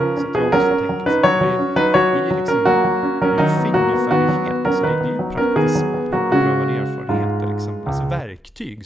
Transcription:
0.00 0.18 F3 medium
0.00 0.16 C#4 medium
0.00 0.31 A#4 medium
0.17 0.36 C#4 medium
0.35 0.53 F3 medium
0.35 0.52 B3 medium
0.35 0.53 G#4 medium
0.52 0.70 F#3 medium
0.52 0.69 C#4 medium
0.52 1.02 A#4 loud
0.71 0.89 C#4 medium
0.89 1.07 F#3 medium
1.06 1.25 C#4 medium
1.06 1.23 D#4 medium
1.06 1.24 B4 medium
1.23 1.39 F#3 medium
1.23 1.73 F#4 medium
1.23 1.77 C#5 loud
1.41 1.60 F#3 medium
1.59 1.78 C#4 medium
1.76 1.93 F#3 medium
1.76 1.94 D#4 medium
1.76 1.94 B4 loud
1.94 2.12 F#3 medium
1.94 2.45 F#4 medium
1.94 2.48 C#5 loud
2.13 2.32 C#4 medium
2.30 2.49 F#3 medium
2.48 2.66 C#4 medium
2.48 2.66 A#4 loud
2.65 2.83 F#3 medium
2.65 3.17 A#3 medium
2.65 3.16 F#4 loud
2.84 3.04 F#3 medium
3.03 3.22 C#4 medium
3.21 3.38 F#3 medium
3.21 3.39 C#4 medium
3.21 3.39 A#4 medium
3.38 3.56 D#3 medium
3.38 3.73 F#3 medium
3.38 3.74 D#4 medium
3.57 3.76 B3 medium
3.74 3.94 F#3 medium
3.74 4.09 A#3 medium
3.74 4.07 F#4 medium
3.93 4.10 B3 medium
4.11 4.29 D#3 medium
4.11 4.45 B3 medium
4.11 4.61 F#4 medium
4.29 4.48 F#3 medium
4.47 4.66 B3 medium
4.65 4.85 F#3 medium
4.65 4.83 C#4 medium
4.65 4.83 A#4 medium
4.83 5.01 D#3 medium
4.83 5.35 D#4 medium
4.83 5.17 B4 medium
5.01 5.21 B3 medium
5.19 5.39 F#3 soft
5.37 5.55 B3 medium
5.37 5.56 C#4 medium
5.37 5.57 A#4 medium
5.56 5.75 D#3 medium
5.56 5.93 B3 medium
5.56 6.13 G#4 medium
5.75 5.95 F#3 soft
5.94 6.14 B3 medium
6.13 6.33 F#3 medium
6.13 6.32 A#3 medium
6.13 6.30 F#4 medium
6.32 6.87 C#3 medium
6.32 6.94 G#3 soft
6.32 7.06 C#4 medium
6.32 7.09 F#4 medium
7.09 7.62 G#2 medium
7.09 8.20 G#3 medium
7.09 8.20 F4 medium
7.86 8.20 C#2 medium

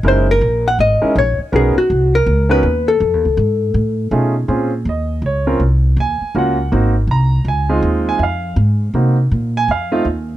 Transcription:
0.03 0.40 F#1 medium
0.03 0.25 G#3 medium
0.03 0.25 C#4 medium
0.03 0.25 D#4 medium
0.03 0.25 E4 medium
0.03 0.25 A#4 medium
0.08 0.28 C5 medium
0.31 0.67 A#4 loud
0.41 0.77 A#1 medium
0.68 0.80 F#5 medium
0.79 1.00 G#1 medium
0.79 1.14 D#5 medium
1.01 1.14 G#3 medium
1.01 1.14 C#4 medium
1.01 1.14 D#4 medium
1.01 1.14 E4 medium
1.01 1.14 A#4 medium
1.01 muted upright bass stroke soft
1.15 1.37 A#1 medium
1.15 1.39 C#5 medium
1.38 muted upright bass stroke soft
1.52 1.74 B1 medium
1.52 1.73 B3 medium
1.52 1.74 C#4 medium
1.52 1.74 D#4 medium
1.52 1.74 F#4 medium
1.52 1.76 G#4 medium
1.52 1.74 A#4 medium
1.76 2.15 F#4 medium
1.76 muted upright bass stroke soft
1.90 2.26 C2 medium
2.15 2.51 A#4 medium
2.26 2.62 C#2 medium
2.49 2.62 B3 medium
2.49 2.62 C#4 medium
2.49 2.62 D#4 medium
2.49 2.62 F#4 medium
2.49 2.62 A#4 medium
2.49 2.89 B4 medium
2.63 2.99 D#2 medium
2.88 4.09 A4 medium
3.00 3.13 F2 medium
3.13 3.24 D#2 soft
3.25 3.37 C#2 medium
3.37 3.74 G#2 medium
3.74 4.11 A2 medium
4.11 4.48 B2 medium
4.11 4.33 A3 medium
4.11 4.33 C#4 medium
4.11 4.33 D#4 medium
4.11 4.33 F4 medium
4.11 4.33 G#4 medium
4.48 4.85 A#2 medium
4.48 4.70 C4 medium
4.48 4.70 C#4 medium
4.48 4.70 F4 medium
4.48 4.70 G#4 medium
4.85 5.21 D#2 medium
4.85 5.22 D#5 medium
5.22 5.59 C#2 medium
5.26 5.59 C#5 medium
5.47 5.59 C4 medium
5.47 5.59 C#4 medium
5.47 5.59 F4 medium
5.47 5.59 A#4 medium
5.60 5.96 C2 medium
5.97 6.19 D#2 medium
5.97 6.34 G#5 medium
6.21 muted upright bass stroke soft
6.35 6.71 C#2 medium
6.35 6.56 A#3 medium
6.35 6.56 C#4 medium
6.35 6.56 F4 medium
6.35 6.56 F#4 medium
6.35 6.71 F#5 medium
6.72 7.07 G#1 medium
6.72 6.93 A#3 medium
6.72 6.93 C4 medium
6.72 6.93 D#4 medium
6.72 6.93 F#4 medium
7.07 7.44 C2 medium
7.07 7.45 A#5 medium
7.45 7.81 C#2 medium
7.45 7.82 G#5 medium
7.69 8.17 G#3 medium
7.69 8.17 C4 medium
7.69 8.17 D#4 medium
7.69 8.18 F4 medium
7.83 8.18 D#2 medium
8.09 8.21 G#5 medium
8.19 8.56 F2 medium
8.19 8.21 E5 soft
8.23 8.56 F5 medium
8.56 8.93 G#2 medium
8.94 9.30 C3 medium
8.94 9.15 A#3 medium
8.94 9.16 C4 medium
8.94 9.16 D#4 medium
8.94 9.16 F#4 medium
9.31 9.67 A#2 medium
9.57 9.69 G#5 loud
9.68 10.04 F2 medium
9.68 10.04 F5 medium
9.92 10.04 A3 medium
9.92 10.04 C4 medium
9.92 10.04 D#4 medium
9.92 10.04 F4 medium
10.05 10.36 D#2 medium

